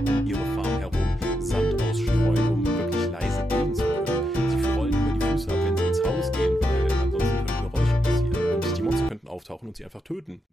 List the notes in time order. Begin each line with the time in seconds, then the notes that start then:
Already playing: A1 C#4
0.06 C#3 E3 A3 C#4 F#4
0.25 D4
0.33 C2 C3 G3 A#3 E4 G4
0.64 C3 G3 A#3 E4 G4
0.92 F1 F3 C4 E4 A4
1.21 F1 F3 C4 E4 F4 A4
1.49 G1 F3 C4 E4 A4
1.55 A4
1.71 G4
1.78 A1 F3 C4 E4 A4
1.83 F4
2.07 A#1 D3 F3 A#3 D4 E4 A4
2.36 D3 F3 A#3 D4 A4
2.55 D4
2.63 F2 D3 F3 A#3 D4 A4
2.80 F4
2.92 D3 F3 A#3 D4 A4
3.21 G1 D3 F3 B3 D4 G4
3.50 D3 F3 B3 D4 F4 G4
3.78 D2 D3 F3 B3 D4 G4 A4
3.95 G4
4.06 D3 F3 B3 D4 F4 G4
4.34 C2 C3 G3 A#3 E4 G4
4.63 C3 G3 A#3 E4 G4
4.81 D4
4.90 G1 C3 G3 A#3 E4 G4
5.10 E4
5.21 C3 G3 A#3 E4 G4
5.47 F2 F3 C4 E4 G4 A4
5.77 F3 C4 E4 A4
6.04 C2 F3 C4 E4 A4
6.09 C5
6.33 F3 C4 E4 A4
6.37 A4
6.61 C2 C3 F3 A#3 F4 G4
6.67 G4
6.89 C3 F3 A#3 F4 G4
6.94 F4
7.11 G4
7.19 G1 C3 F3 A#3 F4 G4
7.48 C3 F3 A#3 F4 G4
7.74 A#1 D3 F3 A#3 D4 A4
8.04 D3 F3 A#3 D4 F4 A4
8.32 F2 D3 F3 A#3 D4 A4
8.52 G4
8.62 D3 F3 A#3 D4 F4 A4
8.79 E4
8.89 C2 C3 G3 A#3 E4 G4